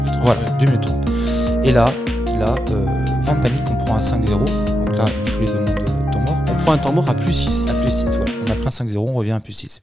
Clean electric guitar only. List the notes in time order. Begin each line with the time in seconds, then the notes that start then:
Already playing: C#3
0.67 C#4
1.07 A#3
2.26 F4
2.67 C3
3.87 C4
4.27 G#3
5.47 D#4
5.87 C#3
7.07 C#4
7.47 A#3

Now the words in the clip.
De 30, Voilà, ouais. 2 minutes 30. Et là, là euh, vent de panique, on prend un 5-0. Donc là, Choulet demande euh, temps mort. On prend un temps mort à plus 6. À plus 6, voilà. On a pris un 5-0, on revient à plus 6.